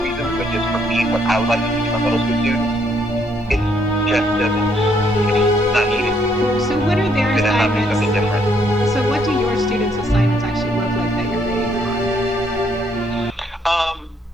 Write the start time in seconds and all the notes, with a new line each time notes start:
Already playing: A#2 F4 D5 F5 A5 D6 G#6
0.22 A#1 A#2 E4 D5 F5 A5 E6
1.04 D4
3.10 D5
3.51 G#1 G#2 D#4 B4 F#5 G#5 B5, taiko
4.34 D#6
4.75 A4
5.16 G#4
5.98 F#4
6.41 B3 B4
6.79 G#1 G#2 D#4 B4 F#5 G#5
8.03 A4
8.45 G#4
9.27 F#4 C#6
10.08 A#1 A#2 D4 D5 F5 A5, taiko
11.32 A4
11.74 G4
12.57 F5
12.98 F4